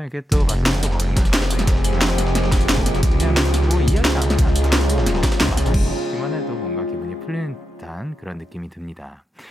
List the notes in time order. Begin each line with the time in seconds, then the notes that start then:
0.32 F1 F3 C4 F4 G4 G#4, kick, closed hi-hat, ride
0.40 ride
0.49 C5, closed hi-hat, ride, tambourine
0.66 snare, closed hi-hat, ride
0.74 snare, closed hi-hat
0.83 snare, closed hi-hat, ride, tambourine
0.91 snare
1.00 closed hi-hat, ride
1.16 D#5, kick, snare, closed hi-hat, ride, tambourine
1.25 snare, tambourine
1.33 snare, closed hi-hat, ride
1.42 snare, ride
1.50 snare, closed hi-hat, tambourine
1.59 snare, ride, tambourine
1.67 F1, kick, snare, closed hi-hat, ride
1.76 snare
1.84 closed hi-hat, ride, tambourine
1.93 snare
2.01 snare, closed hi-hat, ride
2.10 snare, closed hi-hat
2.18 snare, closed hi-hat, ride, tambourine
2.27 snare
2.35 snare, closed hi-hat, ride
2.44 snare
2.52 kick, snare, closed hi-hat, ride, tambourine
2.61 tambourine
2.69 snare, closed hi-hat, open hi-hat
2.78 kick, snare
2.86 snare, closed hi-hat, ride, tambourine
2.95 snare, tambourine
3.03 C#2 C#3 G#3 D#4 F4, kick, closed hi-hat, ride
3.09 G#4, ride
3.20 closed hi-hat, ride, tambourine
3.37 snare, closed hi-hat, ride
3.45 C#5, snare, closed hi-hat
3.54 snare, closed hi-hat, ride, tambourine
3.62 snare
3.71 closed hi-hat, ride
3.88 kick, closed hi-hat, ride, tambourine
3.96 ride, tambourine
4.05 snare, closed hi-hat, ride
4.13 snare
4.22 closed hi-hat, ride, tambourine
4.30 snare, tambourine
4.39 C#2, kick, closed hi-hat, ride
4.47 snare
4.56 closed hi-hat, ride, tambourine
4.64 snare, closed hi-hat
4.72 snare, closed hi-hat, ride
4.81 snare, closed hi-hat
4.89 closed hi-hat, ride, tambourine
4.98 snare
5.06 snare, closed hi-hat, ride
5.15 snare
5.23 kick, snare, closed hi-hat, ride, tambourine
5.32 snare, ride, tambourine
5.40 C#2, snare, closed hi-hat, open hi-hat
5.49 kick, snare
5.57 snare, closed hi-hat, ride, tambourine
5.66 snare, tambourine
5.74 F1 F4, kick, crash
5.79 C5
5.84 D#5
5.89 G#5